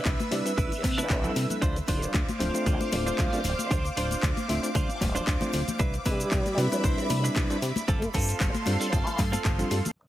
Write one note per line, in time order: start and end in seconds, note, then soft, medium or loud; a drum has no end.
0.00 0.19 D4 medium
0.00 0.20 E4 medium
0.00 0.20 B4 loud
0.00 1.58 B4 medium
0.00 1.58 E5 medium
0.00 1.60 E6 loud
0.05 0.16 C2 medium
0.05 kick loud
0.05 clap loud
0.05 closed hi-hat medium
0.05 muted conga medium
0.05 shaker medium
0.05 shaker soft
0.20 closed hi-hat soft
0.20 high conga loud
0.20 shaker soft
0.31 0.42 C3 medium
0.31 0.42 G3 medium
0.31 0.42 C4 medium
0.31 0.42 D4 medium
0.31 0.42 E4 medium
0.31 0.43 D5 medium
0.31 open hi-hat medium
0.31 muted conga medium
0.31 shaker medium
0.45 0.51 G3 medium
0.45 0.51 C4 medium
0.45 0.52 D4 medium
0.45 0.52 E4 medium
0.45 0.52 B4 medium
0.45 closed hi-hat soft
0.45 shaker medium
0.45 shaker soft
0.57 0.68 C2 medium
0.57 0.72 D4 medium
0.57 0.72 E4 medium
0.57 0.72 B4 medium
0.57 kick loud
0.57 closed hi-hat medium
0.57 shaker medium
0.72 closed hi-hat soft
0.72 muted conga medium
0.72 shaker soft
0.84 1.03 C3 medium
0.84 muted clean electric guitar stroke soft
0.84 kick medium
0.84 clap soft
0.84 open hi-hat loud
0.84 high conga medium
0.84 shaker medium
0.98 1.30 D4 medium
0.98 1.30 E4 medium
0.98 1.30 B4 medium
0.98 closed hi-hat soft
0.98 muted conga medium
0.98 shaker soft
0.98 shaker medium
1.10 1.29 C2 medium
1.10 kick loud
1.10 clap loud
1.10 closed hi-hat medium
1.10 shaker soft
1.10 shaker medium
1.23 1.60 G3 medium
1.23 1.60 C4 medium
1.23 1.61 D4 medium
1.23 1.61 E4 medium
1.23 1.61 A4 medium
1.23 closed hi-hat soft
1.23 low conga loud
1.23 shaker soft
1.36 1.46 C3 medium
1.36 open hi-hat medium
1.36 muted conga medium
1.36 shaker medium
1.50 closed hi-hat soft
1.50 high conga medium
1.50 low conga medium
1.50 shaker soft
1.50 shaker medium
1.62 1.81 D2 medium
1.62 1.76 D4 loud
1.62 1.76 F4 medium
1.62 5.76 C5 medium
1.62 1.76 C5 loud
1.62 5.76 F5 medium
1.62 7.84 D6 loud
1.62 kick loud
1.62 closed hi-hat medium
1.62 shaker medium
1.76 closed hi-hat soft
1.76 shaker soft
1.88 2.07 D1 medium
1.88 2.28 D4 medium
1.88 2.28 F4 medium
1.88 2.29 C5 loud
1.88 kick medium
1.88 open hi-hat loud
1.88 muted conga soft
1.88 shaker medium
2.02 closed hi-hat soft
2.02 shaker soft
2.02 shaker medium
2.14 2.24 D2 loud
2.14 kick loud
2.14 clap loud
2.14 closed hi-hat medium
2.14 muted conga medium
2.14 shaker soft
2.14 shaker medium
2.29 closed hi-hat soft
2.29 high conga loud
2.29 shaker soft
2.39 2.50 D1 medium
2.39 2.51 A3 medium
2.39 2.51 C4 medium
2.39 2.51 D4 medium
2.39 2.51 F4 medium
2.39 2.51 C5 loud
2.39 open hi-hat medium
2.39 shaker medium
2.54 2.89 A3 medium
2.54 2.89 C4 medium
2.54 2.89 D4 medium
2.54 2.90 F4 medium
2.54 2.90 C5 loud
2.54 closed hi-hat soft
2.54 muted conga soft
2.54 shaker soft
2.54 shaker medium
2.66 2.76 D2 medium
2.66 2.80 D4 medium
2.66 2.81 F4 medium
2.66 2.81 C5 medium
2.66 kick loud
2.66 closed hi-hat medium
2.66 shaker soft
2.66 shaker medium
2.81 closed hi-hat soft
2.81 muted conga medium
2.81 shaker soft
2.92 3.12 D1 medium
2.92 3.29 A3 medium
2.92 3.29 C4 medium
2.92 3.29 D4 medium
2.92 3.29 F4 medium
2.92 3.29 C5 medium
2.92 muted clean electric guitar stroke soft
2.92 open hi-hat loud
2.92 high conga medium
2.92 low conga medium
2.92 shaker medium
3.06 3.39 D4 medium
3.06 3.39 F4 medium
3.06 3.39 C5 medium
3.06 closed hi-hat soft
3.06 shaker soft
3.06 shaker medium
3.18 3.29 D2 loud
3.18 kick loud
3.18 clap loud
3.18 closed hi-hat medium
3.18 muted conga medium
3.18 shaker soft
3.18 shaker medium
3.32 3.38 A3 loud
3.32 3.38 C4 medium
3.32 3.39 D4 medium
3.32 3.39 F4 medium
3.32 3.39 D5 loud
3.32 closed hi-hat soft
3.32 shaker soft
3.44 3.55 D1 loud
3.44 open hi-hat medium
3.44 muted conga medium
3.44 shaker medium
3.59 closed hi-hat soft
3.59 high conga medium
3.59 shaker soft
3.59 shaker medium
3.71 3.90 D2 loud
3.71 3.85 D4 loud
3.71 3.85 F4 loud
3.71 3.85 C5 loud
3.71 kick loud
3.71 closed hi-hat medium
3.71 shaker medium
3.85 closed hi-hat soft
3.85 muted conga soft
3.85 shaker soft
3.97 4.16 D1 loud
3.97 4.37 D4 medium
3.97 4.37 F4 medium
3.97 4.38 C5 loud
3.97 open hi-hat loud
3.97 shaker loud
4.11 closed hi-hat soft
4.11 muted conga medium
4.11 shaker soft
4.11 shaker medium
4.23 4.33 D2 loud
4.23 kick loud
4.23 clap loud
4.23 closed hi-hat medium
4.23 shaker medium
4.37 closed hi-hat soft
4.37 high conga medium
4.37 shaker soft
4.48 4.59 D1 medium
4.48 4.59 A3 medium
4.48 4.60 C4 medium
4.48 4.60 D4 medium
4.48 4.60 F4 medium
4.48 4.60 E5 loud
4.48 open hi-hat medium
4.48 muted conga medium
4.48 shaker medium
4.62 4.69 A3 medium
4.62 4.69 C4 medium
4.62 4.69 D4 medium
4.62 4.69 F4 medium
4.62 4.69 C5 medium
4.62 closed hi-hat soft
4.62 shaker soft
4.62 shaker medium
4.75 4.85 D2 medium
4.75 4.89 D4 medium
4.75 4.89 F4 medium
4.75 4.90 C5 medium
4.75 kick loud
4.75 closed hi-hat medium
4.75 muted conga medium
4.75 shaker medium
4.89 closed hi-hat soft
4.89 shaker soft
5.01 5.20 D1 medium
5.01 muted clean electric guitar stroke soft
5.01 kick medium
5.01 clap soft
5.01 open hi-hat loud
5.01 high conga medium
5.01 shaker loud
5.15 5.47 D4 medium
5.15 5.47 F4 medium
5.15 5.48 C5 medium
5.15 closed hi-hat soft
5.15 muted conga medium
5.15 shaker soft
5.15 shaker medium
5.27 5.37 D2 loud
5.27 kick loud
5.27 clap loud
5.27 closed hi-hat medium
5.27 shaker medium
5.41 5.50 A3 medium
5.41 5.50 C4 medium
5.41 5.50 D4 medium
5.41 5.51 F4 medium
5.41 5.51 C5 loud
5.41 closed hi-hat soft
5.41 muted conga medium
5.41 low conga medium
5.41 shaker soft
5.53 5.63 D1 loud
5.53 5.60 A3 medium
5.53 5.60 C4 medium
5.53 5.60 D4 medium
5.53 5.61 F4 medium
5.53 5.61 C5 medium
5.53 open hi-hat medium
5.53 shaker loud
5.68 closed hi-hat soft
5.68 high conga loud
5.68 low conga medium
5.68 shaker soft
5.68 shaker medium
5.79 5.99 C2 loud
5.79 5.94 D4 loud
5.79 5.94 E4 loud
5.79 7.86 E5 medium
5.79 7.86 B5 medium
5.79 kick loud
5.79 closed hi-hat medium
5.79 muted conga medium
5.79 shaker medium
5.80 5.94 B4 loud
5.80 shaker medium
5.93 closed hi-hat soft
5.93 shaker soft
6.05 6.25 C3 medium
6.05 6.46 D4 medium
6.05 6.46 E4 medium
6.05 6.46 B4 loud
6.05 kick medium
6.05 open hi-hat loud
6.05 muted conga medium
6.05 shaker medium
6.20 closed hi-hat soft
6.20 shaker soft
6.20 shaker medium
6.31 6.42 C2 loud
6.31 kick loud
6.31 clap loud
6.31 closed hi-hat medium
6.31 shaker medium
6.46 closed hi-hat soft
6.46 muted conga soft
6.46 high conga medium
6.46 shaker soft
6.57 6.68 C3 medium
6.57 6.68 G3 medium
6.57 6.68 C4 medium
6.57 6.69 D4 medium
6.57 6.69 E4 medium
6.57 6.69 B4 loud
6.57 open hi-hat medium
6.57 shaker medium
6.71 7.07 G3 medium
6.71 7.07 C4 medium
6.71 7.07 D4 medium
6.71 7.07 E4 medium
6.71 7.07 B4 loud
6.71 closed hi-hat soft
6.71 muted conga medium
6.71 shaker soft
6.71 shaker medium
6.84 6.94 C2 medium
6.84 6.98 D4 medium
6.84 6.98 E4 medium
6.84 6.98 C5 medium
6.84 kick loud
6.84 closed hi-hat medium
6.84 shaker medium
6.98 closed hi-hat soft
6.98 shaker soft
7.09 7.29 C3 medium
7.09 7.46 G3 medium
7.09 7.47 C4 medium
7.09 7.47 D4 medium
7.09 7.47 E4 medium
7.09 7.47 B5 medium
7.09 muted clean electric guitar stroke soft
7.09 open hi-hat loud
7.09 muted conga medium
7.09 high conga medium
7.09 low conga medium
7.09 shaker medium
7.24 7.56 D4 medium
7.24 7.56 E4 medium
7.24 7.56 B4 medium
7.24 closed hi-hat soft
7.24 shaker soft
7.24 shaker medium
7.36 7.46 C2 loud
7.36 kick loud
7.36 clap loud
7.36 closed hi-hat medium
7.36 muted conga medium
7.36 shaker soft
7.36 shaker medium
7.50 7.56 G3 loud
7.50 7.56 C4 medium
7.50 7.56 D4 medium
7.50 7.56 E4 medium
7.50 7.56 C5 loud
7.50 closed hi-hat soft
7.50 shaker soft
7.62 7.72 C3 loud
7.62 open hi-hat medium
7.62 shaker medium
7.76 closed hi-hat soft
7.76 muted conga medium
7.76 high conga medium
7.76 shaker soft
7.76 shaker medium
7.88 8.07 G1 loud
7.88 8.02 C4 loud
7.88 8.02 F4 medium
7.88 9.91 A4 medium
7.88 8.03 A4 loud
7.88 9.91 F5 medium
7.88 9.91 C6 medium
7.88 kick loud
7.88 closed hi-hat medium
7.88 shaker medium
7.89 shaker medium
8.02 closed hi-hat soft
8.02 muted conga medium
8.02 shaker soft
8.14 8.33 G2 loud
8.14 8.54 C4 medium
8.14 8.54 F4 medium
8.14 8.55 A4 loud
8.14 kick medium
8.14 open hi-hat loud
8.14 shaker medium
8.29 closed hi-hat soft
8.29 shaker soft
8.29 shaker medium
8.40 8.50 G1 medium
8.40 kick loud
8.40 clap loud
8.40 closed hi-hat medium
8.40 muted conga medium
8.40 shaker medium
8.54 closed hi-hat soft
8.54 high conga medium
8.54 shaker soft
8.66 8.77 G2 medium
8.66 8.77 G3 medium
8.66 8.77 C4 medium
8.66 8.77 D4 medium
8.66 8.77 F4 medium
8.66 8.77 C5 loud
8.66 open hi-hat medium
8.66 muted conga medium
8.66 shaker medium
8.80 8.86 G3 medium
8.80 8.86 C4 medium
8.80 8.86 D4 medium
8.80 8.87 F4 medium
8.80 8.87 A4 medium
8.80 closed hi-hat soft
8.80 shaker soft
8.80 shaker medium
8.92 9.03 G1 medium
8.92 9.06 C4 medium
8.92 9.07 F4 medium
8.92 9.07 A4 medium
8.92 kick loud
8.92 closed hi-hat medium
8.92 shaker medium
9.07 closed hi-hat soft
9.07 muted conga medium
9.07 shaker soft
9.18 9.38 G2 medium
9.18 muted clean electric guitar stroke soft
9.18 kick medium
9.18 clap soft
9.18 open hi-hat loud
9.18 high conga medium
9.18 shaker loud
9.32 9.65 C4 medium
9.32 9.65 F4 medium
9.32 9.65 A4 medium
9.32 closed hi-hat soft
9.32 muted conga medium
9.32 shaker soft
9.32 shaker medium
9.45 9.64 G1 medium
9.45 kick loud
9.45 clap loud
9.45 closed hi-hat medium
9.45 shaker medium
9.59 9.68 G3 medium
9.59 9.68 C4 medium
9.59 9.68 D4 medium
9.59 9.68 F4 medium
9.59 9.68 A4 loud
9.59 closed hi-hat soft
9.59 low conga loud
9.59 shaker soft
9.70 9.81 G2 medium
9.70 9.78 G3 medium
9.70 9.78 C4 medium
9.70 9.78 D4 medium
9.70 9.78 F4 medium
9.70 9.78 A4 medium
9.70 open hi-hat medium
9.70 muted conga medium
9.70 shaker medium
9.85 closed hi-hat soft
9.85 high conga medium
9.85 low conga medium
9.85 shaker medium
9.85 shaker soft